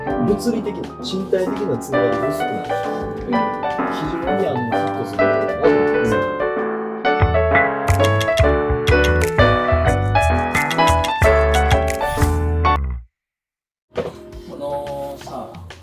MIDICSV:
0, 0, Header, 1, 2, 480
1, 0, Start_track
1, 0, Key_signature, 1, "major"
1, 0, Tempo, 465839
1, 64, Time_signature, 4, 2, 24, 8
1, 9663, Key_signature, 2, "major"
1, 13148, End_track
2, 0, Start_track
2, 0, Title_t, "Grand piano"
2, 0, Program_c, 0, 0
2, 60, Note_on_c, 0, 43, 59
2, 66, Note_on_c, 0, 31, 61
2, 72, Note_on_c, 0, 79, 75
2, 83, Note_on_c, 0, 74, 50
2, 86, Note_on_c, 0, 67, 53
2, 244, Control_c, 0, 64, 127
2, 446, Note_off_c, 0, 43, 0
2, 450, Note_off_c, 0, 31, 0
2, 544, Note_on_c, 0, 30, 50
2, 549, Note_on_c, 0, 42, 47
2, 559, Control_c, 0, 64, 0
2, 905, Note_off_c, 0, 30, 0
2, 908, Note_off_c, 0, 42, 0
2, 1025, Note_on_c, 0, 28, 54
2, 1026, Note_on_c, 0, 40, 49
2, 1385, Note_off_c, 0, 28, 0
2, 1386, Note_off_c, 0, 40, 0
2, 1474, Note_off_c, 0, 74, 0
2, 1475, Note_off_c, 0, 67, 0
2, 1505, Note_on_c, 0, 30, 58
2, 1509, Note_on_c, 0, 42, 67
2, 1510, Note_off_c, 0, 79, 0
2, 1865, Note_off_c, 0, 30, 0
2, 1868, Note_off_c, 0, 42, 0
2, 1983, Note_on_c, 0, 31, 67
2, 1984, Note_on_c, 0, 43, 76
2, 1994, Note_on_c, 0, 74, 99
2, 2005, Note_on_c, 0, 67, 78
2, 2008, Note_on_c, 0, 71, 69
2, 2210, Control_c, 0, 64, 127
2, 2280, Note_off_c, 0, 67, 0
2, 2282, Note_off_c, 0, 71, 0
2, 2295, Note_on_c, 0, 76, 77
2, 2296, Note_off_c, 0, 74, 0
2, 2393, Note_off_c, 0, 31, 0
2, 2393, Note_off_c, 0, 43, 0
2, 2464, Note_on_c, 0, 50, 36
2, 2468, Note_off_c, 0, 76, 0
2, 2473, Note_on_c, 0, 59, 40
2, 2474, Note_on_c, 0, 62, 41
2, 2475, Note_on_c, 0, 78, 88
2, 2479, Control_c, 0, 64, 0
2, 2728, Note_off_c, 0, 50, 0
2, 2736, Note_off_c, 0, 59, 0
2, 2736, Note_off_c, 0, 62, 0
2, 2776, Note_off_c, 0, 78, 0
2, 2776, Note_on_c, 0, 79, 87
2, 2787, Note_on_c, 0, 71, 60
2, 2789, Note_on_c, 0, 74, 68
2, 2931, Note_on_c, 0, 38, 67
2, 2931, Note_on_c, 0, 50, 59
2, 3345, Note_off_c, 0, 50, 0
2, 3346, Note_off_c, 0, 38, 0
2, 3393, Note_off_c, 0, 71, 0
2, 3394, Note_off_c, 0, 74, 0
2, 3414, Note_on_c, 0, 50, 53
2, 3419, Note_on_c, 0, 59, 56
2, 3421, Note_off_c, 0, 79, 0
2, 3425, Note_on_c, 0, 62, 56
2, 3428, Note_on_c, 0, 83, 97
2, 3436, Note_on_c, 0, 79, 76
2, 3440, Note_on_c, 0, 74, 69
2, 3681, Note_off_c, 0, 50, 0
2, 3685, Note_off_c, 0, 59, 0
2, 3689, Note_off_c, 0, 62, 0
2, 3716, Note_off_c, 0, 79, 0
2, 3718, Note_off_c, 0, 74, 0
2, 3733, Note_off_c, 0, 83, 0
2, 3740, Note_on_c, 0, 81, 84
2, 3749, Note_on_c, 0, 74, 64
2, 3755, Note_on_c, 0, 78, 70
2, 3898, Note_on_c, 0, 42, 80
2, 3899, Note_on_c, 0, 30, 76
2, 4138, Control_c, 0, 64, 127
2, 4310, Note_off_c, 0, 30, 0
2, 4310, Note_off_c, 0, 42, 0
2, 4353, Note_off_c, 0, 74, 0
2, 4356, Note_off_c, 0, 78, 0
2, 4390, Note_off_c, 0, 81, 0
2, 4395, Control_c, 0, 64, 0
2, 4396, Note_on_c, 0, 54, 46
2, 4396, Note_on_c, 0, 57, 41
2, 4399, Note_on_c, 0, 62, 45
2, 4401, Note_on_c, 0, 78, 87
2, 4413, Note_on_c, 0, 69, 63
2, 4416, Note_on_c, 0, 74, 62
2, 4657, Note_off_c, 0, 54, 0
2, 4657, Note_off_c, 0, 57, 0
2, 4659, Note_off_c, 0, 62, 0
2, 4685, Note_off_c, 0, 69, 0
2, 4686, Note_off_c, 0, 74, 0
2, 4694, Note_on_c, 0, 81, 79
2, 4699, Note_off_c, 0, 78, 0
2, 4852, Note_on_c, 0, 31, 64
2, 4859, Note_on_c, 0, 43, 76
2, 4866, Note_on_c, 0, 79, 93
2, 4867, Note_off_c, 0, 81, 0
2, 4878, Note_on_c, 0, 74, 66
2, 4879, Note_on_c, 0, 71, 59
2, 5047, Control_c, 0, 64, 127
2, 5266, Note_off_c, 0, 31, 0
2, 5270, Note_off_c, 0, 43, 0
2, 5319, Note_off_c, 0, 71, 0
2, 5319, Note_off_c, 0, 74, 0
2, 5343, Note_on_c, 0, 50, 55
2, 5343, Note_on_c, 0, 59, 57
2, 5344, Note_on_c, 0, 62, 62
2, 5345, Note_on_c, 0, 76, 112
2, 5346, Note_off_c, 0, 79, 0
2, 5360, Control_c, 0, 64, 0
2, 5361, Note_on_c, 0, 71, 84
2, 5365, Note_on_c, 0, 67, 87
2, 5607, Note_off_c, 0, 50, 0
2, 5608, Note_off_c, 0, 59, 0
2, 5609, Note_off_c, 0, 62, 0
2, 5638, Note_off_c, 0, 71, 0
2, 5640, Note_off_c, 0, 67, 0
2, 5649, Note_on_c, 0, 74, 74
2, 5651, Note_off_c, 0, 76, 0
2, 5804, Note_on_c, 0, 38, 80
2, 5806, Note_on_c, 0, 50, 97
2, 5816, Note_on_c, 0, 69, 104
2, 5824, Note_off_c, 0, 74, 0
2, 5826, Note_on_c, 0, 62, 79
2, 5829, Note_on_c, 0, 66, 71
2, 6049, Control_c, 0, 64, 127
2, 6110, Note_off_c, 0, 62, 0
2, 6111, Note_off_c, 0, 66, 0
2, 6119, Note_on_c, 0, 71, 95
2, 6126, Note_off_c, 0, 69, 0
2, 6221, Note_off_c, 0, 38, 0
2, 6222, Note_off_c, 0, 50, 0
2, 6292, Note_on_c, 0, 54, 45
2, 6299, Note_off_c, 0, 71, 0
2, 6301, Note_on_c, 0, 57, 47
2, 6302, Note_on_c, 0, 72, 95
2, 6304, Note_on_c, 0, 62, 53
2, 6314, Control_c, 0, 64, 0
2, 6560, Note_off_c, 0, 54, 0
2, 6566, Note_off_c, 0, 57, 0
2, 6568, Note_off_c, 0, 62, 0
2, 6594, Note_on_c, 0, 74, 81
2, 6609, Note_off_c, 0, 72, 0
2, 6611, Note_on_c, 0, 66, 75
2, 6611, Note_on_c, 0, 69, 69
2, 6761, Note_on_c, 0, 33, 74
2, 6762, Note_on_c, 0, 45, 81
2, 7179, Note_off_c, 0, 33, 0
2, 7179, Note_off_c, 0, 45, 0
2, 7223, Note_off_c, 0, 66, 0
2, 7224, Note_off_c, 0, 69, 0
2, 7253, Note_on_c, 0, 54, 49
2, 7256, Note_off_c, 0, 74, 0
2, 7258, Note_on_c, 0, 57, 60
2, 7261, Note_on_c, 0, 78, 118
2, 7263, Note_on_c, 0, 62, 64
2, 7273, Note_on_c, 0, 69, 87
2, 7276, Note_on_c, 0, 74, 88
2, 7520, Note_off_c, 0, 54, 0
2, 7523, Note_off_c, 0, 57, 0
2, 7527, Note_off_c, 0, 62, 0
2, 7553, Note_off_c, 0, 69, 0
2, 7555, Note_off_c, 0, 74, 0
2, 7565, Note_on_c, 0, 76, 92
2, 7568, Note_off_c, 0, 78, 0
2, 7573, Note_on_c, 0, 69, 76
2, 7574, Note_on_c, 0, 73, 81
2, 7736, Note_on_c, 0, 49, 98
2, 7739, Note_on_c, 0, 37, 92
2, 7964, Control_c, 0, 64, 127
2, 8147, Note_off_c, 0, 49, 0
2, 8149, Note_off_c, 0, 37, 0
2, 8184, Note_off_c, 0, 69, 0
2, 8185, Note_off_c, 0, 73, 0
2, 8222, Note_off_c, 0, 76, 0
2, 8230, Note_on_c, 0, 57, 55
2, 8232, Note_on_c, 0, 52, 50
2, 8233, Control_c, 0, 64, 0
2, 8239, Note_on_c, 0, 73, 111
2, 8243, Note_on_c, 0, 69, 71
2, 8249, Note_on_c, 0, 64, 76
2, 8492, Note_off_c, 0, 57, 0
2, 8493, Note_off_c, 0, 52, 0
2, 8518, Note_off_c, 0, 69, 0
2, 8521, Note_off_c, 0, 64, 0
2, 8529, Note_on_c, 0, 76, 103
2, 8537, Note_off_c, 0, 73, 0
2, 8625, Note_off_c, 0, 76, 0
2, 8641, Note_on_c, 0, 76, 77
2, 8681, Note_on_c, 0, 50, 90
2, 8690, Note_on_c, 0, 38, 84
2, 8694, Note_on_c, 0, 74, 87
2, 8698, Note_off_c, 0, 76, 0
2, 8700, Note_on_c, 0, 66, 79
2, 8703, Note_on_c, 0, 69, 74
2, 8881, Control_c, 0, 64, 127
2, 9098, Note_off_c, 0, 50, 0
2, 9103, Note_off_c, 0, 38, 0
2, 9148, Note_off_c, 0, 66, 0
2, 9149, Note_off_c, 0, 69, 0
2, 9178, Note_on_c, 0, 54, 62
2, 9179, Note_off_c, 0, 74, 0
2, 9181, Note_on_c, 0, 57, 57
2, 9183, Note_on_c, 0, 71, 127
2, 9191, Control_c, 0, 64, 0
2, 9191, Note_on_c, 0, 66, 92
2, 9197, Note_on_c, 0, 62, 91
2, 9443, Note_off_c, 0, 54, 0
2, 9445, Note_off_c, 0, 57, 0
2, 9471, Note_off_c, 0, 66, 0
2, 9475, Note_off_c, 0, 62, 0
2, 9489, Note_off_c, 0, 71, 0
2, 9498, Note_on_c, 0, 69, 83
2, 9668, Note_off_c, 0, 69, 0
2, 9674, Note_on_c, 0, 47, 99
2, 9678, Note_on_c, 0, 74, 127
2, 9679, Note_on_c, 0, 35, 89
2, 9695, Note_on_c, 0, 71, 95
2, 9696, Note_on_c, 0, 66, 86
2, 9848, Control_c, 0, 64, 127
2, 9964, Note_off_c, 0, 71, 0
2, 9965, Note_off_c, 0, 66, 0
2, 9976, Note_off_c, 0, 74, 0
2, 9976, Note_on_c, 0, 76, 92
2, 10077, Note_off_c, 0, 47, 0
2, 10080, Note_off_c, 0, 35, 0
2, 10146, Note_on_c, 0, 54, 56
2, 10147, Note_off_c, 0, 76, 0
2, 10152, Note_on_c, 0, 59, 52
2, 10152, Note_on_c, 0, 62, 56
2, 10154, Control_c, 0, 64, 0
2, 10155, Note_on_c, 0, 78, 97
2, 10165, Note_on_c, 0, 71, 79
2, 10168, Note_on_c, 0, 74, 75
2, 10409, Note_off_c, 0, 54, 0
2, 10413, Note_off_c, 0, 62, 0
2, 10414, Note_off_c, 0, 59, 0
2, 10439, Note_off_c, 0, 71, 0
2, 10440, Note_off_c, 0, 74, 0
2, 10454, Note_off_c, 0, 78, 0
2, 10460, Note_on_c, 0, 80, 108
2, 10467, Note_on_c, 0, 74, 77
2, 10467, Note_on_c, 0, 76, 82
2, 10612, Note_on_c, 0, 28, 83
2, 10613, Note_on_c, 0, 40, 94
2, 10804, Control_c, 0, 64, 127
2, 11024, Note_off_c, 0, 28, 0
2, 11025, Note_off_c, 0, 40, 0
2, 11070, Note_off_c, 0, 74, 0
2, 11071, Note_off_c, 0, 76, 0
2, 11101, Note_off_c, 0, 80, 0
2, 11103, Note_on_c, 0, 52, 59
2, 11105, Note_on_c, 0, 59, 62
2, 11112, Note_on_c, 0, 83, 127
2, 11113, Note_on_c, 0, 62, 68
2, 11116, Control_c, 0, 64, 0
2, 11117, Note_on_c, 0, 80, 94
2, 11124, Note_on_c, 0, 76, 92
2, 11367, Note_off_c, 0, 52, 0
2, 11368, Note_off_c, 0, 59, 0
2, 11374, Note_off_c, 0, 62, 0
2, 11394, Note_off_c, 0, 80, 0
2, 11398, Note_off_c, 0, 76, 0
2, 11413, Note_off_c, 0, 83, 0
2, 11421, Note_on_c, 0, 81, 107
2, 11574, Note_on_c, 0, 45, 92
2, 11576, Note_on_c, 0, 33, 78
2, 11584, Note_on_c, 0, 76, 121
2, 11589, Note_off_c, 0, 81, 0
2, 11596, Note_on_c, 0, 73, 93
2, 11598, Note_on_c, 0, 69, 99
2, 11786, Control_c, 0, 64, 127
2, 11874, Note_off_c, 0, 73, 0
2, 11875, Note_off_c, 0, 69, 0
2, 11889, Note_off_c, 0, 76, 0
2, 11899, Note_on_c, 0, 78, 105
2, 11985, Note_off_c, 0, 45, 0
2, 11987, Note_off_c, 0, 33, 0
2, 12068, Note_off_c, 0, 78, 0
2, 12069, Note_on_c, 0, 57, 48
2, 12070, Note_on_c, 0, 61, 53
2, 12072, Control_c, 0, 64, 0
2, 12073, Note_on_c, 0, 55, 48
2, 12076, Note_on_c, 0, 79, 87
2, 12088, Note_on_c, 0, 73, 73
2, 12093, Note_on_c, 0, 76, 78
2, 12332, Note_off_c, 0, 57, 0
2, 12332, Note_off_c, 0, 61, 0
2, 12334, Note_off_c, 0, 55, 0
2, 12360, Note_off_c, 0, 73, 0
2, 12363, Note_off_c, 0, 76, 0
2, 12372, Note_on_c, 0, 81, 93
2, 12374, Note_off_c, 0, 79, 0
2, 12387, Note_on_c, 0, 78, 71
2, 12389, Note_on_c, 0, 74, 77
2, 12538, Note_on_c, 0, 50, 84
2, 12539, Note_on_c, 0, 38, 70
2, 12735, Control_c, 0, 64, 127
2, 12948, Note_off_c, 0, 50, 0
2, 12949, Note_off_c, 0, 38, 0
2, 12991, Note_off_c, 0, 78, 0
2, 12992, Note_off_c, 0, 74, 0
2, 13022, Note_on_c, 0, 54, 51
2, 13025, Note_off_c, 0, 81, 0
2, 13029, Note_on_c, 0, 57, 54
2, 13032, Note_on_c, 0, 85, 116
2, 13034, Control_c, 0, 64, 0
2, 13035, Note_on_c, 0, 62, 58
2, 13039, Note_on_c, 0, 78, 91
2, 13044, Note_on_c, 0, 81, 95
2, 13148, Note_off_c, 0, 54, 0
2, 13148, Note_off_c, 0, 57, 0
2, 13148, Note_off_c, 0, 62, 0
2, 13148, Note_off_c, 0, 78, 0
2, 13148, Note_off_c, 0, 81, 0
2, 13148, Note_off_c, 0, 85, 0
2, 13148, End_track
0, 0, End_of_file